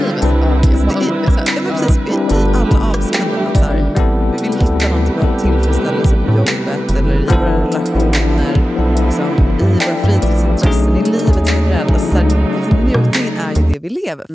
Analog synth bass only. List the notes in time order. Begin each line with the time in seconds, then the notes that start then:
0.22 C2
2.30 G1
2.71 G1
3.55 G#1
3.97 A1
4.61 D2
5.22 C2
5.44 C2
6.05 A1
6.28 A2
6.89 F#1
7.30 G1
7.95 A1
8.55 B1
8.78 B1
9.38 G1
9.61 G2
10.03 G2
10.22 A#1
10.64 B1
11.28 D#2
11.89 C#2
12.12 C#2
12.71 B1
12.95 B2
13.56 D#2